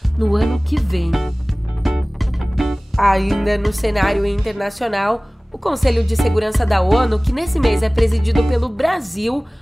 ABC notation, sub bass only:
X:1
M:4/4
L:1/16
Q:1/4=83
K:D
V:1 name="Sub bass" clef=bass
D,,4 C,,2 B,,,2 A,,,2 C,, z B,,,3 z | A,,,4 A,,,2 A,,,2 z8 | D,,2 E,, z D,,2 C,,2 z B,,, C,,2 D,,4 |]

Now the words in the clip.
no ano que vem. Ainda no cenário internacional, Conselho de Segurança da ONU, que nesse mês é presidido pelo Brasil,